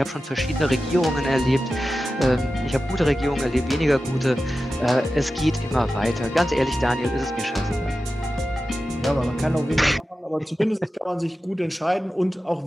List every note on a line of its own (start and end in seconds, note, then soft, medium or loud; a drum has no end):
0.00 0.34 D#3 medium
0.00 0.34 F3 medium
0.00 0.34 F4 loud
0.00 0.39 C6 medium
0.06 high bongo medium
0.06 cabasa medium
0.23 cabasa soft
0.38 0.80 G#1 medium
0.38 10.00 C3 medium
0.38 10.00 A#3 medium
0.38 10.00 F4 medium
0.38 0.57 C5 medium
0.38 kick loud
0.38 downlifter medium
0.38 cabasa soft
0.56 cabasa soft
0.56 low woodblock medium
0.70 1.18 A#3 medium
0.70 1.18 D#4 medium
0.70 1.18 F4 medium
0.70 1.18 G#4 medium
0.70 1.18 C5 loud
0.70 cabasa medium
0.89 1.30 D#2 medium
0.89 cabasa soft
1.04 1.24 A#4 loud
1.04 1.73 A#5 loud
1.04 kick loud
1.04 clap medium
1.04 cabasa soft
1.21 1.67 A#3 medium
1.21 1.67 D#4 medium
1.21 1.67 F4 medium
1.21 1.68 G#4 medium
1.21 1.68 C5 medium
1.21 cabasa soft
1.38 1.50 C2 medium
1.38 cabasa medium
1.57 cabasa soft
1.70 2.00 A#3 medium
1.70 2.01 D#4 medium
1.70 2.01 F4 medium
1.70 2.01 G#4 medium
1.70 2.01 C5 loud
1.70 2.39 G5 loud
1.70 kick loud
1.70 cabasa soft
1.89 cabasa soft
1.89 low woodblock medium
2.04 2.51 A#3 medium
2.04 2.51 D#4 medium
2.04 2.51 F4 medium
2.04 2.52 G#4 medium
2.04 2.52 C5 medium
2.04 cabasa medium
2.22 3.47 G#1 medium
2.22 clap medium
2.22 cabasa soft
2.38 2.57 C5 medium
2.38 2.71 F5 medium
2.38 kick loud
2.38 cabasa soft
2.54 2.69 A#3 medium
2.54 2.69 D#4 medium
2.54 2.69 F4 medium
2.54 2.69 G#4 medium
2.54 2.70 F5 medium
2.54 cabasa soft
2.71 3.67 F5 medium
2.71 cabasa medium
2.89 cabasa soft
2.89 low woodblock medium
3.04 3.24 A#4 loud
3.04 kick loud
3.04 cabasa soft
3.22 cabasa soft
3.22 low woodblock medium
3.37 3.84 A#3 medium
3.37 3.84 D#4 medium
3.37 3.85 F4 medium
3.37 3.85 G#4 medium
3.37 3.85 C5 loud
3.37 cabasa medium
3.55 3.96 D#2 medium
3.55 cabasa soft
3.71 4.01 G#4 medium
3.71 kick loud
3.71 clap medium
3.71 cabasa soft
3.88 4.34 A#3 medium
3.88 4.34 D#4 medium
3.88 4.34 F4 medium
3.88 4.34 G#4 medium
3.88 4.34 C5 medium
3.88 cabasa soft
4.05 4.17 C2 loud
4.05 cabasa medium
4.23 cabasa soft
4.36 4.61 F1 medium
4.36 4.67 A#3 medium
4.36 4.67 D#4 medium
4.36 4.67 F4 medium
4.36 4.68 G#4 medium
4.36 4.57 C5 medium
4.36 4.68 C5 loud
4.36 kick loud
4.36 cabasa soft
4.57 cabasa soft
4.70 4.83 D#2 medium
4.70 5.17 A#3 medium
4.70 5.18 D#4 medium
4.70 5.18 F4 medium
4.70 5.18 G#4 medium
4.70 5.18 C5 medium
4.70 cabasa medium
4.89 clap medium
4.89 cabasa soft
5.04 5.24 A#4 loud
5.04 kick loud
5.04 cabasa soft
5.21 5.35 A#3 medium
5.21 5.36 D#4 medium
5.21 5.36 F4 medium
5.21 5.36 G#4 medium
5.21 5.36 F5 medium
5.21 cabasa soft
5.38 5.61 G#1 medium
5.38 cabasa medium
5.38 low woodblock medium
5.56 cabasa soft
5.71 6.13 G#1 medium
5.71 6.01 G#4 medium
5.71 kick loud
5.71 cabasa soft
5.89 cabasa soft
5.89 low woodblock medium
6.03 6.51 A#3 medium
6.03 6.51 D#4 medium
6.03 6.51 F4 medium
6.03 6.51 G#4 medium
6.03 6.52 C5 loud
6.03 cabasa medium
6.22 6.63 D#2 medium
6.22 cabasa soft
6.32 6.40 C6 medium
6.38 6.57 C5 medium
6.38 7.06 A#5 loud
6.38 kick loud
6.38 clap medium
6.38 cabasa soft
6.55 7.00 A#3 medium
6.55 7.01 D#4 medium
6.55 7.01 F4 medium
6.55 7.01 G#4 medium
6.55 7.01 C5 loud
6.55 cabasa soft
6.71 6.83 C2 medium
6.71 cabasa medium
6.90 cabasa soft
7.03 7.34 A#3 medium
7.03 7.34 D#4 medium
7.03 7.34 F4 medium
7.03 7.34 G#4 medium
7.03 7.24 A#4 loud
7.03 7.35 C5 loud
7.03 7.73 G5 loud
7.03 kick loud
7.03 cabasa soft
7.23 cabasa soft
7.23 low woodblock medium
7.37 7.84 A#3 medium
7.37 7.84 D#4 medium
7.37 7.85 F4 medium
7.37 7.85 G#4 medium
7.37 7.85 C5 medium
7.37 cabasa medium
7.56 8.80 G#1 medium
7.56 clap medium
7.56 cabasa soft
7.71 8.01 G#4 medium
7.71 8.04 F5 medium
7.71 kick loud
7.71 cabasa soft
7.88 8.02 A#3 medium
7.88 8.02 D#4 medium
7.88 8.02 F4 medium
7.88 8.03 G#4 medium
7.88 8.03 F5 medium
7.88 cabasa soft
8.05 9.01 F5 medium
8.05 cabasa medium
8.23 cabasa soft
8.23 low woodblock medium
8.38 8.57 C5 medium
8.38 kick loud
8.38 cabasa soft
8.56 cabasa soft
8.56 low woodblock medium
8.70 9.17 A#3 loud
8.70 9.18 D#4 medium
8.70 9.18 F4 medium
8.70 9.18 G#4 medium
8.70 9.18 C5 loud
8.70 cabasa medium
8.89 9.30 D#2 medium
8.89 cabasa soft
9.04 9.24 A#4 loud
9.04 kick loud
9.04 clap medium
9.04 cabasa soft
9.21 9.67 A#3 loud
9.21 9.67 D#4 medium
9.21 9.67 F4 medium
9.21 9.68 G#4 medium
9.21 9.68 C5 medium
9.21 cabasa soft
9.38 9.50 C2 medium
9.38 cabasa medium
9.57 cabasa soft
9.70 9.94 F1 medium
9.70 10.00 A#3 medium
9.70 10.00 D#4 medium
9.70 10.00 F4 medium
9.70 10.00 G#4 medium
9.70 10.00 C5 medium
9.70 kick loud
9.70 cabasa soft
9.90 cabasa soft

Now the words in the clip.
habe schon verschiedene Regierungen erlebt, ähm, ich habe gute Regierungen erlebt, weniger gute. Äh, es geht immer weiter. Ganz ehrlich, Daniel, ist es mir scheißegal. Ja, man kann auch weniger machen, aber zumindest kann man sich gut entscheiden und auch